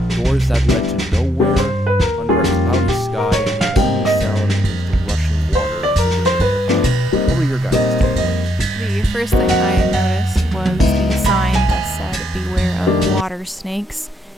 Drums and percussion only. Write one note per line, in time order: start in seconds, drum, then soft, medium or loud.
0.10 snare soft
0.25 brush sweep soft
0.25 kick soft
0.25 snare soft
0.39 snare soft
0.54 snare soft
0.68 kick soft
0.68 snare medium
0.68 hi-hat pedal medium
0.83 snare soft
0.98 snare soft
1.12 brush sweep soft
1.12 kick soft
1.12 snare soft
1.56 kick soft
1.56 snare medium
1.56 hi-hat pedal medium
2.00 brush sweep medium
2.00 kick soft
2.00 snare soft
2.44 kick soft
2.44 snare medium
2.44 hi-hat pedal medium
2.73 snare soft
2.88 brush sweep medium
2.88 kick soft
2.88 snare soft
3.32 snare medium
3.32 hi-hat pedal medium
3.46 snare medium
3.61 snare medium
3.75 kick medium
3.75 crash medium
4.05 snare soft
4.20 kick soft
4.20 hi-hat pedal medium
4.20 ride medium
4.35 snare soft
4.50 snare soft
4.50 ride soft
4.64 kick soft
4.64 ride medium
4.93 kick soft
5.08 kick soft
5.08 hi-hat pedal medium
5.08 ride medium
5.52 kick soft
5.52 ride medium
5.96 kick soft
5.96 hi-hat pedal medium
5.96 ride medium
6.10 snare soft
6.25 snare soft
6.25 ride soft
6.40 kick soft
6.40 ride medium
6.69 snare medium
6.84 kick soft
6.84 hi-hat pedal medium
6.84 ride medium
7.13 ride medium
7.28 kick soft
7.28 ride medium
7.72 kick soft
7.72 hi-hat pedal medium
7.72 ride medium
8.01 kick medium
8.01 ride soft
8.16 kick soft
8.16 ride medium
8.46 ride soft
8.60 kick soft
8.60 hi-hat pedal medium
8.60 ride medium
8.89 ride soft
9.04 kick soft
9.04 ride medium
9.33 kick medium
9.48 kick soft
9.48 snare soft
9.48 hi-hat pedal medium
9.48 ride medium
9.77 kick medium
9.77 ride soft
9.92 kick soft
9.92 ride medium
10.36 hi-hat pedal medium
10.36 high tom soft
10.51 high tom medium
10.65 high tom medium
10.80 kick medium
10.80 crash medium
10.95 snare soft
11.10 snare soft
11.24 kick soft
11.24 hi-hat pedal medium
11.24 ride medium
11.53 snare medium
11.53 ride medium
11.69 kick soft
11.69 ride medium
12.13 kick soft
12.13 hi-hat pedal medium
12.13 ride medium
12.57 kick soft
12.57 ride medium
13.01 kick soft
13.01 hi-hat pedal medium
13.01 ride medium
13.16 snare soft